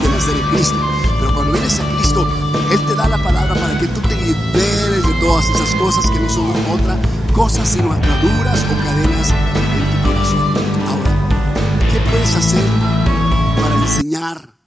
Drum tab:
CC |x---------------|----------------|----------------|----------------|
HH |--o-o-o-o-o-o-o-|o-o-o-o-o-o-o-o-|o-o-o-o-o-o-o-o-|o-o-o-o-o-o-----|
SD |----o-------o---|----o-------o---|----o-------o---|----o-------o---|
T2 |----------------|----------------|----------------|--------------o-|
FT |----------------|----------------|----------------|---------------o|
BD |o-------o-o-----|o-------o-o-----|o-------o-o-----|o-----o-o-o-----|

CC |----------------|----------------|----------------|
HH |o-o-o-o-o-o-o-o-|o-o-o-o-o-o-o-o-|o-o-o-o-o-o-o-o-|
SD |----o-------o---|----o-------o---|----o-------o---|
T2 |----------------|----------------|----------------|
FT |----------------|----------------|----------------|
BD |o-------o-o-----|o-------o-o---o-|--------o-o-----|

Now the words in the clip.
de nacer en Cristo. Pero cuando vienes a Cristo, Él te da la palabra para que tú te liberes de todas esas cosas que no son otra cosa, sino ataduras o cadenas en tu corazón. Ahora, ¿qué puedes hacer para enseñar